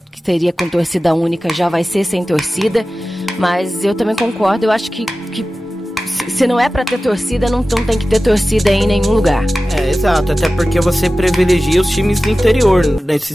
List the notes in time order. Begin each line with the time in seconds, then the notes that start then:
0.15 F#3
0.32 C#4 E4
0.53 A4
0.59 finger snap
1.50 finger snap
2.39 finger snap
2.61 finger snap
3.28 finger snap
4.18 finger snap
5.08 finger snap
5.97 finger snap
6.20 finger snap
6.87 finger snap
7.32 F#1
7.47 shaker
7.55 G#5
7.70 shaker
7.77 finger snap
7.92 shaker
8.14 shaker
8.37 shaker
8.49 F#4
8.59 shaker
8.67 finger snap
8.80 B4, shaker
9.03 shaker
9.26 shaker
9.49 shaker
9.56 finger snap
9.70 shaker
9.78 F#4, finger snap
9.93 shaker
10.15 shaker
10.37 shaker
10.45 finger snap
10.60 shaker
10.66 E4
10.82 shaker
11.05 shaker
11.27 shaker
11.34 finger snap
11.49 shaker
11.72 shaker
11.94 shaker
12.16 shaker
12.24 finger snap
12.38 B4, shaker
12.61 shaker
12.83 A4, shaker